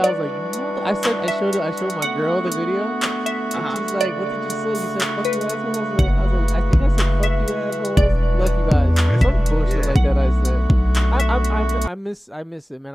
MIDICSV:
0, 0, Header, 1, 5, 480
1, 0, Start_track
1, 0, Key_signature, 2, "minor"
1, 0, Tempo, 495868
1, 38, Time_signature, 4, 2, 24, 8
1, 11496, End_track
2, 0, Start_track
2, 0, Title_t, "Synth pluck"
2, 0, Program_c, 0, 84
2, 36, Note_on_c, 0, 74, 97
2, 488, Note_off_c, 0, 74, 0
2, 1239, Note_on_c, 0, 76, 73
2, 1920, Note_off_c, 0, 76, 0
2, 1958, Note_on_c, 0, 78, 98
2, 2409, Note_off_c, 0, 78, 0
2, 3156, Note_on_c, 0, 76, 83
2, 3385, Note_off_c, 0, 76, 0
2, 3879, Note_on_c, 0, 74, 106
2, 4329, Note_off_c, 0, 74, 0
2, 5082, Note_on_c, 0, 71, 81
2, 5308, Note_off_c, 0, 71, 0
2, 5796, Note_on_c, 0, 78, 93
2, 6248, Note_off_c, 0, 78, 0
2, 7003, Note_on_c, 0, 76, 78
2, 7229, Note_off_c, 0, 76, 0
2, 7715, Note_on_c, 0, 74, 105
2, 8168, Note_off_c, 0, 74, 0
2, 8919, Note_on_c, 0, 76, 73
2, 9600, Note_off_c, 0, 76, 0
2, 9639, Note_on_c, 0, 78, 98
2, 10089, Note_off_c, 0, 78, 0
2, 10836, Note_on_c, 0, 76, 84
2, 11065, Note_off_c, 0, 76, 0
2, 11496, End_track
3, 0, Start_track
3, 0, Title_t, "Woodwind section"
3, 0, Program_c, 1, 71
3, 0, Note_on_c, 1, 52, 84
3, 0, Note_on_c, 1, 66, 91
3, 38, Note_on_c, 1, 55, 80
3, 38, Note_on_c, 1, 62, 79
3, 1920, Note_off_c, 1, 52, 0
3, 1938, Note_off_c, 1, 55, 0
3, 1938, Note_off_c, 1, 62, 0
3, 1957, Note_on_c, 1, 57, 75
3, 1958, Note_on_c, 1, 50, 82
3, 1958, Note_on_c, 1, 59, 80
3, 3713, Note_off_c, 1, 59, 0
3, 3878, Note_on_c, 1, 49, 75
3, 5759, Note_off_c, 1, 50, 0
3, 5798, Note_on_c, 1, 52, 87
3, 7679, Note_off_c, 1, 49, 0
3, 7679, Note_off_c, 1, 57, 0
3, 7717, Note_on_c, 1, 55, 78
3, 7718, Note_on_c, 1, 62, 79
3, 9599, Note_off_c, 1, 52, 0
3, 9599, Note_off_c, 1, 66, 0
3, 9618, Note_off_c, 1, 55, 0
3, 9618, Note_off_c, 1, 62, 0
3, 9636, Note_on_c, 1, 50, 86
3, 9636, Note_on_c, 1, 57, 81
3, 9636, Note_on_c, 1, 59, 73
3, 9636, Note_on_c, 1, 66, 91
3, 11496, Note_off_c, 1, 50, 0
3, 11496, Note_off_c, 1, 57, 0
3, 11496, Note_off_c, 1, 59, 0
3, 11496, Note_off_c, 1, 66, 0
3, 11496, End_track
4, 0, Start_track
4, 0, Title_t, "808-style bass"
4, 0, Program_c, 2, 38
4, 5798, Note_on_c, 2, 30, 108
4, 6489, Note_off_c, 2, 30, 0
4, 6516, Note_on_c, 2, 30, 106
4, 7208, Note_off_c, 2, 30, 0
4, 7717, Note_on_c, 2, 28, 112
4, 8409, Note_off_c, 2, 28, 0
4, 8436, Note_on_c, 2, 40, 103
4, 8797, Note_on_c, 2, 47, 94
4, 8812, Note_off_c, 2, 40, 0
4, 8912, Note_off_c, 2, 47, 0
4, 8917, Note_on_c, 2, 28, 97
4, 9609, Note_off_c, 2, 28, 0
4, 9638, Note_on_c, 2, 35, 110
4, 10329, Note_off_c, 2, 35, 0
4, 10357, Note_on_c, 2, 35, 102
4, 11496, Note_off_c, 2, 35, 0
4, 11496, End_track
5, 0, Start_track
5, 0, Title_t, "Drums"
5, 38, Note_on_c, 9, 42, 81
5, 134, Note_off_c, 9, 42, 0
5, 515, Note_on_c, 9, 42, 82
5, 612, Note_off_c, 9, 42, 0
5, 996, Note_on_c, 9, 42, 78
5, 1006, Note_on_c, 9, 39, 116
5, 1093, Note_off_c, 9, 42, 0
5, 1103, Note_off_c, 9, 39, 0
5, 1238, Note_on_c, 9, 42, 73
5, 1335, Note_off_c, 9, 42, 0
5, 1478, Note_on_c, 9, 42, 72
5, 1575, Note_off_c, 9, 42, 0
5, 1718, Note_on_c, 9, 42, 40
5, 1814, Note_off_c, 9, 42, 0
5, 1838, Note_on_c, 9, 42, 65
5, 1935, Note_off_c, 9, 42, 0
5, 1958, Note_on_c, 9, 42, 84
5, 2055, Note_off_c, 9, 42, 0
5, 2436, Note_on_c, 9, 42, 84
5, 2533, Note_off_c, 9, 42, 0
5, 2917, Note_on_c, 9, 42, 78
5, 2927, Note_on_c, 9, 39, 116
5, 3014, Note_off_c, 9, 42, 0
5, 3024, Note_off_c, 9, 39, 0
5, 3159, Note_on_c, 9, 42, 73
5, 3256, Note_off_c, 9, 42, 0
5, 3399, Note_on_c, 9, 42, 72
5, 3495, Note_off_c, 9, 42, 0
5, 3638, Note_on_c, 9, 42, 40
5, 3735, Note_off_c, 9, 42, 0
5, 3758, Note_on_c, 9, 42, 67
5, 3855, Note_off_c, 9, 42, 0
5, 3878, Note_on_c, 9, 42, 81
5, 3975, Note_off_c, 9, 42, 0
5, 4356, Note_on_c, 9, 42, 86
5, 4453, Note_off_c, 9, 42, 0
5, 4596, Note_on_c, 9, 46, 58
5, 4693, Note_off_c, 9, 46, 0
5, 4838, Note_on_c, 9, 42, 79
5, 4847, Note_on_c, 9, 39, 108
5, 4934, Note_off_c, 9, 42, 0
5, 4944, Note_off_c, 9, 39, 0
5, 5078, Note_on_c, 9, 42, 77
5, 5158, Note_off_c, 9, 42, 0
5, 5158, Note_on_c, 9, 42, 62
5, 5238, Note_off_c, 9, 42, 0
5, 5238, Note_on_c, 9, 42, 43
5, 5319, Note_off_c, 9, 42, 0
5, 5319, Note_on_c, 9, 42, 74
5, 5416, Note_off_c, 9, 42, 0
5, 5556, Note_on_c, 9, 42, 68
5, 5653, Note_off_c, 9, 42, 0
5, 5798, Note_on_c, 9, 36, 125
5, 5798, Note_on_c, 9, 42, 83
5, 5895, Note_off_c, 9, 36, 0
5, 5895, Note_off_c, 9, 42, 0
5, 6276, Note_on_c, 9, 42, 89
5, 6373, Note_off_c, 9, 42, 0
5, 6516, Note_on_c, 9, 36, 91
5, 6613, Note_off_c, 9, 36, 0
5, 6757, Note_on_c, 9, 42, 79
5, 6767, Note_on_c, 9, 39, 110
5, 6854, Note_off_c, 9, 42, 0
5, 6864, Note_off_c, 9, 39, 0
5, 6998, Note_on_c, 9, 42, 74
5, 7095, Note_off_c, 9, 42, 0
5, 7238, Note_on_c, 9, 42, 74
5, 7335, Note_off_c, 9, 42, 0
5, 7477, Note_on_c, 9, 42, 41
5, 7574, Note_off_c, 9, 42, 0
5, 7597, Note_on_c, 9, 42, 66
5, 7694, Note_off_c, 9, 42, 0
5, 7717, Note_on_c, 9, 36, 122
5, 7717, Note_on_c, 9, 42, 78
5, 7814, Note_off_c, 9, 36, 0
5, 7814, Note_off_c, 9, 42, 0
5, 8195, Note_on_c, 9, 42, 86
5, 8292, Note_off_c, 9, 42, 0
5, 8436, Note_on_c, 9, 36, 92
5, 8533, Note_off_c, 9, 36, 0
5, 8676, Note_on_c, 9, 42, 83
5, 8686, Note_on_c, 9, 39, 109
5, 8773, Note_off_c, 9, 42, 0
5, 8783, Note_off_c, 9, 39, 0
5, 8917, Note_on_c, 9, 36, 94
5, 8918, Note_on_c, 9, 42, 75
5, 9014, Note_off_c, 9, 36, 0
5, 9015, Note_off_c, 9, 42, 0
5, 9158, Note_on_c, 9, 42, 71
5, 9255, Note_off_c, 9, 42, 0
5, 9398, Note_on_c, 9, 42, 39
5, 9495, Note_off_c, 9, 42, 0
5, 9518, Note_on_c, 9, 42, 70
5, 9614, Note_off_c, 9, 42, 0
5, 9638, Note_on_c, 9, 36, 119
5, 9638, Note_on_c, 9, 42, 82
5, 9734, Note_off_c, 9, 36, 0
5, 9734, Note_off_c, 9, 42, 0
5, 10116, Note_on_c, 9, 42, 89
5, 10212, Note_off_c, 9, 42, 0
5, 10357, Note_on_c, 9, 36, 94
5, 10454, Note_off_c, 9, 36, 0
5, 10597, Note_on_c, 9, 42, 78
5, 10607, Note_on_c, 9, 39, 113
5, 10694, Note_off_c, 9, 42, 0
5, 10703, Note_off_c, 9, 39, 0
5, 10838, Note_on_c, 9, 42, 70
5, 10935, Note_off_c, 9, 42, 0
5, 11078, Note_on_c, 9, 42, 69
5, 11175, Note_off_c, 9, 42, 0
5, 11317, Note_on_c, 9, 42, 41
5, 11414, Note_off_c, 9, 42, 0
5, 11437, Note_on_c, 9, 42, 70
5, 11496, Note_off_c, 9, 42, 0
5, 11496, End_track
0, 0, End_of_file